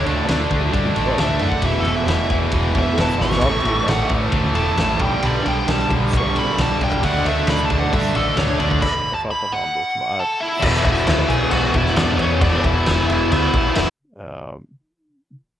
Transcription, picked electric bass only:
0.06 0.23 D2 medium
0.30 0.46 D2 medium
0.51 0.68 D2 medium
0.74 0.90 G2 medium
0.97 1.13 A1 medium
1.20 1.36 D2 medium
1.42 1.58 F#2 medium
1.64 1.80 E1 medium
1.86 2.02 E1 medium
2.07 2.24 E1 medium
2.30 2.47 E1 medium
2.53 2.86 E1 medium
2.97 3.14 E1 medium
3.20 3.37 G#1 medium
3.43 3.59 A1 medium
3.65 3.82 A1 medium
3.88 4.04 A1 medium
4.10 4.27 A1 medium
4.33 4.50 D2 medium
4.55 4.72 E1 medium
4.78 5.01 A1 medium
5.01 5.17 B1 medium
5.23 5.39 B1 medium
5.46 5.62 B1 medium
5.68 5.84 B1 medium
5.91 6.07 B1 medium
6.14 6.46 B1 medium
6.58 6.75 B1 medium
6.80 6.97 B1 medium
7.04 7.20 D2 medium
7.25 7.42 D2 medium
7.47 7.64 D2 medium
7.70 7.87 D2 medium
7.93 8.09 G2 medium
8.15 8.31 A1 medium
8.38 8.54 D2 medium
8.60 8.76 D2 medium
10.63 10.79 E1 loud
10.85 11.01 E1 loud
11.07 11.23 D2 loud
11.29 11.45 B1 medium
11.52 11.68 B1 loud
11.74 11.90 E1 loud
11.97 12.13 E2 loud
12.20 12.36 E2 medium
12.41 12.57 E1 loud
12.64 12.80 E1 medium
12.87 13.03 E1 loud
13.09 13.25 E1 loud
13.32 13.48 D2 loud
13.54 13.70 A1 loud
13.77 13.90 E1 loud

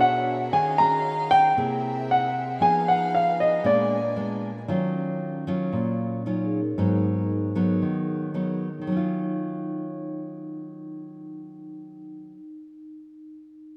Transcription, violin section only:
0.00 0.49 D4 medium
0.00 1.52 G#4 medium
0.00 1.52 A#4 medium
0.00 0.49 C#5 medium
0.00 0.50 E5 medium
0.52 1.55 C#4 medium
0.52 1.55 D#5 medium
0.52 1.55 F5 medium
1.55 2.59 C4 medium
1.55 3.62 G#4 medium
1.55 2.59 A#4 medium
1.55 2.59 E5 medium
2.60 3.63 D#4 medium
2.60 4.67 B4 medium
2.60 3.63 F5 medium
3.64 4.67 D4 medium
3.64 4.67 A#4 medium
3.64 4.67 G#5 medium

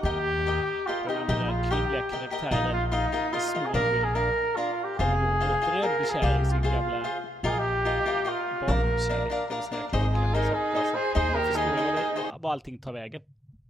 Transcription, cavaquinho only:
0.05 0.17 G4 medium
0.05 0.17 A#4 medium
0.05 0.17 D#5 medium
0.05 0.18 G5 medium
0.46 0.59 G4 soft
0.46 0.59 A#4 medium
0.46 0.59 D#5 medium
0.46 0.60 G5 medium
0.87 1.00 G4 soft
0.87 1.00 A#4 medium
0.87 1.01 D#5 medium
0.87 1.01 G5 medium
1.09 1.20 G4 soft
1.09 1.21 A#4 soft
1.09 1.21 D#5 soft
1.09 1.21 G5 soft
1.29 1.41 G4 medium
1.29 1.41 A#4 medium
1.29 1.41 D#5 medium
1.29 1.42 G5 medium
1.71 1.83 G4 medium
1.71 1.83 A#4 medium
1.71 1.83 D#5 medium
1.71 1.84 G5 medium
2.12 2.24 G4 soft
2.12 2.24 A#4 medium
2.12 2.24 D#5 medium
2.12 2.24 G5 soft
2.31 2.43 G4 medium
2.31 2.44 A#4 medium
2.31 2.44 D#5 medium
2.31 2.44 G5 medium
2.51 2.64 F4 medium
2.51 2.64 A#4 medium
2.51 2.64 D#5 medium
2.51 2.64 F5 medium
2.92 3.04 F4 medium
2.92 3.05 A#4 medium
2.92 3.05 D#5 medium
2.92 3.05 F5 medium
3.12 3.25 F4 medium
3.12 3.25 A#4 medium
3.12 3.26 D#5 medium
3.12 3.26 F5 medium
3.33 3.46 F4 medium
3.33 3.46 A#4 medium
3.33 3.46 D#5 medium
3.33 3.46 F5 medium
3.55 3.67 F4 soft
3.55 3.67 A#4 soft
3.55 3.67 D#5 soft
3.55 3.67 F5 medium
3.74 3.87 D4 medium
3.74 3.87 A#4 medium
3.74 3.87 D5 medium
3.74 3.87 F5 medium
4.15 4.28 D4 medium
4.15 4.28 A#4 soft
4.15 4.28 D5 soft
4.15 4.29 F5 medium
4.57 4.70 D4 soft
4.57 4.70 A#4 medium
4.57 4.70 D5 medium
4.57 4.71 F5 soft
4.99 5.12 F4 medium
4.99 5.12 G#4 medium
4.99 5.12 C5 medium
4.99 5.12 F5 medium
5.41 5.53 F4 medium
5.41 5.53 G#4 medium
5.41 5.54 C5 medium
5.41 5.54 F5 medium
5.62 5.74 F4 medium
5.62 5.74 G#4 medium
5.62 5.74 C5 medium
5.62 5.75 F5 medium
5.82 5.94 F4 soft
5.82 5.95 G#4 soft
5.82 5.95 C5 medium
5.82 5.95 F5 medium
6.03 6.15 F4 soft
6.03 6.15 G#4 soft
6.03 6.15 C5 soft
6.03 6.16 F5 soft
6.22 6.34 F4 medium
6.22 6.35 G#4 medium
6.22 6.35 C5 medium
6.22 6.35 F5 medium
6.63 6.75 F4 medium
6.63 6.76 G#4 medium
6.63 6.76 C5 medium
6.63 6.76 F5 medium
7.04 7.16 F4 soft
7.04 7.16 G#4 medium
7.04 7.17 C5 medium
7.04 7.17 F5 soft
7.44 7.57 F4 medium
7.44 7.57 A#4 medium
7.44 7.57 D#5 medium
7.44 7.57 F5 medium
7.85 7.98 F4 medium
7.85 7.98 A#4 medium
7.85 7.98 D#5 medium
7.85 7.98 F5 medium
8.06 8.18 F4 medium
8.06 8.18 A#4 medium
8.06 8.19 D#5 medium
8.06 8.19 F5 medium
8.25 8.38 F4 medium
8.25 8.39 A#4 medium
8.25 8.39 D#5 soft
8.25 8.39 F5 medium
8.68 8.80 D4 medium
8.68 8.81 A#4 medium
8.68 8.81 D5 medium
8.68 8.81 F5 medium
9.09 9.22 D4 medium
9.09 9.22 A#4 medium
9.09 9.23 D5 medium
9.09 9.23 F5 medium
9.30 9.42 D4 medium
9.30 9.43 A#4 medium
9.30 9.43 D5 medium
9.30 9.44 F5 medium
9.50 9.63 D4 soft
9.50 9.63 A#4 medium
9.50 9.64 D5 soft
9.50 9.64 F5 medium
9.72 9.84 D4 soft
9.72 9.85 A#4 soft
9.72 9.85 D5 soft
9.72 9.85 F5 medium
9.93 10.05 D#4 medium
9.93 10.05 G#4 medium
9.93 10.05 C5 medium
9.93 10.06 D#5 medium
10.34 10.47 D#4 medium
10.34 10.47 G#4 medium
10.34 10.47 C5 medium
10.34 10.47 D#5 medium
10.75 10.87 D#4 soft
10.75 10.87 G#4 medium
10.75 10.88 C5 soft
10.75 10.88 D#5 medium
11.15 11.27 D#4 medium
11.15 11.28 G#4 medium
11.15 11.28 C5 medium
11.15 11.28 D#5 medium
11.56 11.69 D#4 medium
11.56 11.69 G#4 medium
11.56 11.69 C5 medium
11.56 11.70 D#5 medium
11.77 11.89 D#4 medium
11.77 11.89 G#4 medium
11.77 11.89 C5 medium
11.77 11.90 D#5 medium
11.96 12.09 D#4 medium
11.96 12.09 G#4 medium
11.96 12.09 C5 medium
11.96 12.10 D#5 medium
12.16 12.28 D#4 medium
12.16 12.29 G#4 soft
12.16 12.29 C5 medium
12.16 12.29 D#5 medium

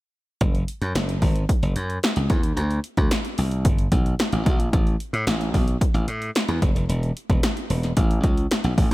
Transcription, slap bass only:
0.41 0.63 F#1 loud
0.82 0.92 F#2 medium
0.95 1.17 F#1 medium
1.22 1.44 G#1 medium
1.63 1.74 F#1 medium
1.76 1.98 F#2 loud
2.17 2.28 C#2 medium
2.30 2.43 E2 medium
2.43 2.54 D#2 medium
2.57 2.79 D2 loud
2.98 3.09 D2 medium
3.38 3.66 C2 medium
3.65 3.87 G1 loud
3.92 4.14 B1 medium
4.33 4.44 A1 medium
4.46 4.59 B1 medium
4.59 4.70 A#1 medium
4.73 4.95 A1 loud
5.13 5.24 A2 medium
5.27 5.49 A1 medium
5.54 5.76 B1 medium
5.94 6.05 A1 loud
6.08 6.30 A2 medium
6.48 6.59 E2 medium
6.62 6.73 F#1 medium
6.75 6.86 F1 medium
6.89 7.11 E1 loud
7.30 7.40 E1 medium
7.70 7.92 E1 medium
7.97 8.19 A1 loud
8.24 8.46 C#2 medium
8.64 8.75 B1 medium
8.78 8.89 A1 medium

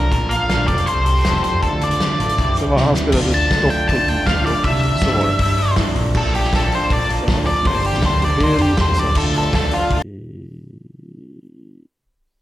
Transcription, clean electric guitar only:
0.00 0.11 D3 medium
0.00 0.11 A3 medium
0.00 0.11 D4 medium
0.00 0.12 F4 medium
0.00 0.12 A4 loud
0.10 0.49 A#2 medium
0.10 0.49 F3 medium
0.10 0.31 A#3 medium
0.10 0.30 D4 medium
0.10 0.29 F4 medium
0.10 0.27 A#4 loud
0.28 0.47 A#3 medium
0.28 0.48 D4 medium
0.28 0.48 F4 medium
0.28 0.50 A#4 medium
0.48 0.66 A#3 medium
0.48 0.67 D4 medium
0.48 0.67 F4 medium
0.48 0.66 A#4 medium
0.67 1.23 F3 medium
0.67 1.24 G3 medium
0.67 1.07 C4 medium
0.67 1.05 G4 medium
0.67 1.04 A4 medium
1.05 1.26 C4 medium
1.05 1.26 G4 medium
1.05 1.26 A4 medium
1.24 1.61 F3 medium
1.24 1.62 G3 medium
1.24 1.62 C4 medium
1.24 1.63 G4 loud
1.24 1.63 A4 loud
1.61 1.97 D3 medium
1.61 1.82 A3 medium
1.61 1.81 D4 loud
1.61 1.78 F4 loud
1.80 1.98 A3 medium
1.80 2.00 D4 medium
1.80 2.01 F4 medium
1.99 2.36 D3 medium
1.99 2.20 A3 medium
1.99 2.18 D4 medium
1.99 2.16 F4 medium
2.18 2.37 D4 medium
2.18 2.36 F4 medium
2.22 2.38 A3 medium
2.38 2.74 C3 medium
2.38 2.76 E3 medium
2.38 2.58 G3 loud
2.38 2.57 C4 loud
2.38 2.55 E4 loud
2.56 2.76 G3 medium
2.56 2.77 C4 medium
2.56 2.78 E4 medium
2.76 3.12 C3 medium
2.76 3.13 E3 medium
2.76 3.13 G3 medium
2.76 3.14 C4 loud
2.76 3.14 E4 medium
3.13 3.51 D3 medium
3.13 3.51 A3 loud
3.13 3.52 D4 loud
3.13 3.53 F4 loud
3.52 3.88 D3 medium
3.52 3.89 A3 medium
3.52 3.91 D4 medium
3.52 3.91 F4 loud
3.89 4.25 D3 medium
3.89 4.10 A3 medium
3.89 4.09 D4 medium
3.89 4.06 F4 medium
4.08 4.25 A3 medium
4.08 4.27 D4 medium
4.08 4.28 F4 medium
4.26 4.63 D3 medium
4.26 4.48 A3 loud
4.26 4.48 D4 loud
4.26 4.45 F4 medium
4.46 4.65 A3 medium
4.46 4.67 D4 medium
4.46 4.64 F4 medium
4.65 5.21 C3 loud
4.65 5.02 E3 loud
4.65 5.03 G3 medium
4.65 5.04 D4 loud
4.65 5.04 E4 loud
5.03 5.39 E3 medium
5.03 5.40 G3 medium
5.03 5.43 D4 medium
5.03 5.42 E4 medium
5.41 5.75 E3 medium
5.41 5.60 G3 medium
5.41 5.60 D4 medium
5.41 5.57 E4 medium
5.58 5.76 G3 medium
5.58 5.77 D4 medium
5.58 5.77 E4 medium
5.76 5.94 C3 loud
5.76 5.94 E3 loud
5.76 5.95 G3 loud
5.76 5.95 D4 loud
5.76 5.95 E4 loud
5.95 6.13 A#2 medium
5.95 6.15 D3 medium
5.95 6.15 F3 medium
5.95 6.17 A#3 medium
5.95 6.17 D4 loud
6.15 6.71 A#2 loud
6.15 6.51 D3 medium
6.15 6.53 F3 loud
6.15 6.54 A#3 loud
6.15 6.55 D4 loud
6.52 6.88 D3 medium
6.52 6.89 F3 medium
6.52 6.90 A#3 medium
6.52 6.91 D4 medium
6.89 7.26 D3 medium
6.89 7.11 F3 medium
6.89 7.09 A#3 medium
6.89 7.08 D4 loud
7.08 7.27 F3 medium
7.08 7.28 A#3 medium
7.08 7.29 D4 medium
7.27 7.64 A#2 loud
7.27 7.64 D3 loud
7.27 7.49 F3 loud
7.27 7.47 A#3 loud
7.27 7.46 D4 loud
7.46 7.66 F3 medium
7.46 7.65 A#3 medium
7.46 7.67 D4 medium
7.65 8.22 G2 loud
7.65 8.00 D3 loud
7.65 8.02 G3 loud
7.65 8.02 A#3 medium
7.65 8.04 D4 loud
8.01 8.39 D3 medium
8.01 8.41 G3 medium
8.01 8.42 A#3 medium
8.01 8.43 D4 medium
8.40 8.75 D3 medium
8.40 8.61 G3 medium
8.40 8.60 A#3 medium
8.40 8.59 D4 medium
8.59 8.76 G3 medium
8.59 8.78 A#3 medium
8.59 8.79 D4 medium
8.75 9.13 G2 loud
8.75 9.13 D3 loud
8.75 8.98 G3 loud
8.75 8.97 A#3 loud
8.75 8.96 D4 loud
8.96 9.15 G3 medium
8.96 9.15 A#3 medium
8.96 9.17 D4 medium
9.15 9.50 D3 medium
9.15 9.52 A3 loud
9.15 9.54 D4 loud
9.15 9.53 F4 loud
9.52 9.89 D3 medium
9.52 9.89 A3 medium
9.52 9.92 D4 medium
9.52 9.91 F4 medium
9.90 10.02 D3 medium
9.90 10.02 A3 medium
9.90 10.02 D4 medium
9.90 10.02 F4 medium

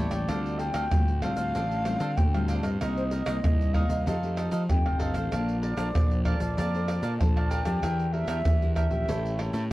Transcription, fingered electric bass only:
0.12 0.26 A1 medium
0.30 0.70 D2 loud
0.74 0.89 D2 medium
0.92 1.32 D2 medium
1.37 1.52 D2 medium
1.55 1.95 A1 medium
2.00 2.15 D3 medium
2.18 2.58 D2 medium
2.64 2.78 G2 medium
2.82 3.21 C2 loud
3.26 3.40 C2 medium
3.44 3.84 C2 medium
3.89 4.03 C2 medium
4.07 4.47 F2 medium
4.52 4.66 F3 medium
4.70 4.83 F2 medium
4.86 4.99 F1 medium
5.00 5.14 G1 medium
5.15 5.30 A1 medium
5.33 5.73 A#1 loud
5.77 5.91 A#1 medium
5.95 6.35 A#1 medium
6.40 6.54 A#1 medium
6.58 6.98 F2 loud
7.03 7.17 A#2 medium
7.21 7.61 A#1 loud
7.66 7.80 F2 medium
7.83 8.23 E2 loud
8.28 8.42 E2 medium
8.46 8.86 E2 loud
8.90 9.05 A#1 medium
9.09 9.48 A1 medium
9.53 9.68 A2 medium

